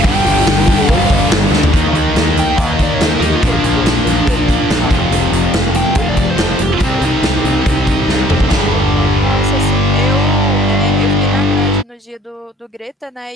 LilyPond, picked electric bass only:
\new Staff \with { instrumentName = "Picked electric bass" } { \clef bass \time 4/4 \key g \minor \tempo 4 = 142 g,,8 g,,8 g,,4 g,,8 g,,8 g,,8 d,8 | ees,8 ees,8 ees,4 ees,4 ees,8 ees,8 | bes,,8 bes,,8 bes,,8 bes,,8 bes,,4 bes,,8 f,,8 | f,,8 f,,8 f,,4 f,,4 f,,8 f,,8 |
c,8 c,8 c,8 c,8 c,4 c,8 f,,8 | g,,1~ | g,,1 | }